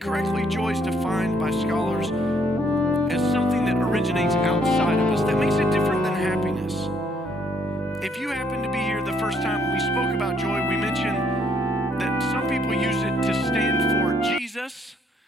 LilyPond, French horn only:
\new Staff \with { instrumentName = "French horn" } { \time 4/4 \key c \major \tempo 4 = 118 g4 c'4 a4. g8 | a4 d'4 b4. a8 | f4 c'8 a8 aes4. ges8 | fis8 r8 e2~ e8 r8 |
e'2 d'4 c'4 | b2. b4 | c'2 b2 | }